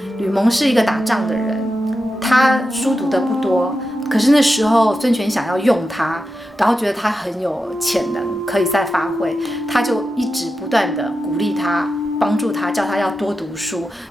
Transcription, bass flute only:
0, 0, Header, 1, 2, 480
1, 0, Start_track
1, 0, Tempo, 500000
1, 13347, End_track
2, 0, Start_track
2, 0, Title_t, "Bass flute"
2, 0, Program_c, 0, 73
2, 0, Note_on_c, 0, 55, 57
2, 607, Note_on_c, 0, 57, 69
2, 622, Note_off_c, 0, 55, 0
2, 1851, Note_on_c, 0, 58, 66
2, 1866, Note_off_c, 0, 57, 0
2, 2009, Note_on_c, 0, 57, 71
2, 2023, Note_off_c, 0, 58, 0
2, 2165, Note_on_c, 0, 60, 70
2, 2179, Note_off_c, 0, 57, 0
2, 2263, Note_on_c, 0, 58, 69
2, 2277, Note_off_c, 0, 60, 0
2, 2395, Note_on_c, 0, 57, 67
2, 2409, Note_off_c, 0, 58, 0
2, 2489, Note_on_c, 0, 60, 75
2, 2504, Note_off_c, 0, 57, 0
2, 2588, Note_on_c, 0, 58, 69
2, 2602, Note_off_c, 0, 60, 0
2, 2715, Note_on_c, 0, 62, 72
2, 2729, Note_off_c, 0, 58, 0
2, 2840, Note_on_c, 0, 60, 86
2, 2855, Note_off_c, 0, 62, 0
2, 3574, Note_on_c, 0, 62, 66
2, 3588, Note_off_c, 0, 60, 0
2, 3613, Note_on_c, 0, 60, 54
2, 3627, Note_off_c, 0, 62, 0
2, 3702, Note_on_c, 0, 62, 65
2, 3716, Note_off_c, 0, 60, 0
2, 5160, Note_off_c, 0, 62, 0
2, 7319, Note_on_c, 0, 65, 75
2, 8486, Note_off_c, 0, 65, 0
2, 8521, Note_on_c, 0, 65, 54
2, 8588, Note_on_c, 0, 64, 62
2, 8602, Note_off_c, 0, 65, 0
2, 9078, Note_on_c, 0, 62, 67
2, 9092, Note_off_c, 0, 64, 0
2, 9819, Note_on_c, 0, 60, 68
2, 9834, Note_off_c, 0, 62, 0
2, 10227, Note_on_c, 0, 62, 72
2, 10241, Note_off_c, 0, 60, 0
2, 12780, Note_off_c, 0, 62, 0
2, 13347, End_track
0, 0, End_of_file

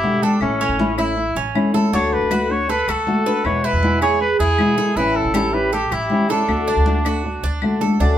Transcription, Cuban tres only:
0, 0, Header, 1, 2, 480
1, 0, Start_track
1, 0, Key_signature, 2, "major"
1, 0, Tempo, 379507
1, 521, Time_signature, 4, 2, 24, 8
1, 10336, End_track
2, 0, Start_track
2, 0, Title_t, "Cuban tres"
2, 0, Program_c, 0, 25
2, 0, Note_on_c, 0, 67, 65
2, 269, Note_off_c, 0, 67, 0
2, 292, Note_on_c, 0, 69, 66
2, 752, Note_off_c, 0, 69, 0
2, 769, Note_on_c, 0, 61, 70
2, 1231, Note_off_c, 0, 61, 0
2, 1246, Note_on_c, 0, 64, 60
2, 1710, Note_off_c, 0, 64, 0
2, 1725, Note_on_c, 0, 61, 66
2, 2189, Note_off_c, 0, 61, 0
2, 2203, Note_on_c, 0, 69, 64
2, 2435, Note_off_c, 0, 69, 0
2, 2445, Note_on_c, 0, 62, 66
2, 2909, Note_off_c, 0, 62, 0
2, 2925, Note_on_c, 0, 66, 66
2, 3389, Note_off_c, 0, 66, 0
2, 3408, Note_on_c, 0, 69, 60
2, 3638, Note_off_c, 0, 69, 0
2, 3650, Note_on_c, 0, 66, 70
2, 4112, Note_off_c, 0, 66, 0
2, 4126, Note_on_c, 0, 71, 62
2, 4590, Note_off_c, 0, 71, 0
2, 4605, Note_on_c, 0, 64, 65
2, 5069, Note_off_c, 0, 64, 0
2, 5084, Note_on_c, 0, 68, 62
2, 5549, Note_off_c, 0, 68, 0
2, 5565, Note_on_c, 0, 64, 73
2, 6029, Note_off_c, 0, 64, 0
2, 6041, Note_on_c, 0, 69, 63
2, 6274, Note_off_c, 0, 69, 0
2, 6282, Note_on_c, 0, 64, 62
2, 6748, Note_off_c, 0, 64, 0
2, 6760, Note_on_c, 0, 67, 72
2, 7227, Note_off_c, 0, 67, 0
2, 7242, Note_on_c, 0, 69, 60
2, 7475, Note_off_c, 0, 69, 0
2, 7486, Note_on_c, 0, 67, 64
2, 7949, Note_off_c, 0, 67, 0
2, 7967, Note_on_c, 0, 69, 69
2, 8430, Note_off_c, 0, 69, 0
2, 8443, Note_on_c, 0, 62, 69
2, 8907, Note_off_c, 0, 62, 0
2, 8926, Note_on_c, 0, 66, 67
2, 9389, Note_off_c, 0, 66, 0
2, 9404, Note_on_c, 0, 62, 74
2, 9867, Note_off_c, 0, 62, 0
2, 9880, Note_on_c, 0, 69, 65
2, 10112, Note_off_c, 0, 69, 0
2, 10123, Note_on_c, 0, 62, 65
2, 10336, Note_off_c, 0, 62, 0
2, 10336, End_track
0, 0, End_of_file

